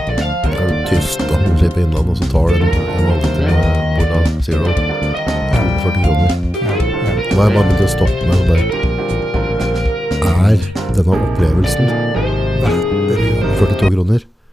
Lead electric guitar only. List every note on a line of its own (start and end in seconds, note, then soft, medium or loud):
0.10 0.21 D5 medium
0.21 0.45 F5 medium
0.45 0.97 D5 medium
0.97 1.43 C5 medium
2.49 2.61 A4 medium
2.61 3.09 A#4 medium
3.10 3.47 C5 medium
3.48 3.98 D#5 medium
3.99 4.23 D5 medium
4.53 4.67 C5 medium
4.67 5.14 D5 medium
5.15 5.53 D#5 medium
5.53 6.04 G5 medium
6.04 6.28 F5 medium
6.55 6.69 G4 medium
6.70 7.18 A4 medium
7.18 7.53 A#4 medium
7.54 8.06 D5 loud
8.06 8.59 C5 loud
8.55 8.70 A4 medium
8.70 10.32 A#4 medium
11.64 12.16 D5 medium
12.16 12.68 C5 medium
12.66 13.16 G#4 medium
13.16 13.40 A#4 medium
13.41 13.78 C5 medium
13.82 13.88 D#5 medium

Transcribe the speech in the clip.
er du tyst da, når du sier på Innlandet, og så tar du en, en halvliter med Cola Zero, Ja, 42 kroner. ja, ja. Og da har jeg bare begynt å stoppe meg, og så bare, er denne opplevelsen Verdt det du gjør med 42 kroner?